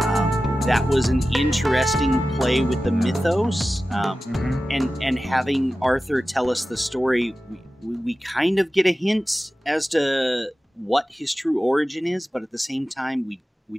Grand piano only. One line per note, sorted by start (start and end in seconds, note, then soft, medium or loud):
0.00 1.95 G3 medium
0.00 1.94 A3 medium
0.00 1.94 C#4 medium
0.00 0.02 E4 medium
0.00 1.61 E4 medium
0.00 0.03 A4 loud
0.00 1.62 A4 medium
1.93 2.36 F#3 medium
1.93 2.36 A3 medium
1.93 2.37 C#4 medium
1.93 2.37 D4 medium
1.93 2.37 A4 medium
2.39 4.30 F#3 medium
2.39 4.31 A3 medium
2.39 4.31 C#4 medium
2.43 4.32 D4 medium
2.43 4.32 A4 medium
4.34 4.57 F#3 medium
4.34 4.58 A3 medium
4.34 4.58 C#4 medium
4.34 4.58 D4 medium
4.34 4.59 A4 loud
4.79 6.40 F#3 medium
4.79 6.41 A3 medium
4.79 6.41 C#4 medium
4.83 6.42 D4 medium
4.83 6.42 A4 medium
6.45 6.71 F#3 medium
6.45 6.71 A3 medium
6.45 6.72 C#4 medium
6.45 6.72 D4 medium
6.45 6.72 A4 medium
6.75 7.17 G3 medium
6.75 7.17 A3 medium
6.75 7.17 C#4 medium
6.75 7.18 E4 medium
6.75 7.18 A4 medium
7.20 9.10 G3 medium
7.20 9.11 A3 medium
7.20 9.12 C#4 medium
7.20 9.12 E4 medium
7.24 9.13 A4 medium
9.13 9.37 G3 medium
9.13 9.38 A3 medium
9.13 9.38 C#4 medium
9.13 9.38 E4 medium
9.13 9.38 A4 loud
9.59 11.20 G3 medium
9.59 11.21 A3 medium
9.59 11.21 C#4 medium
9.59 11.22 E4 medium
9.64 11.22 A4 medium
11.24 11.51 G3 medium
11.24 11.51 A3 medium
11.24 11.51 C#4 medium
11.24 11.52 E4 medium
11.24 11.52 A4 medium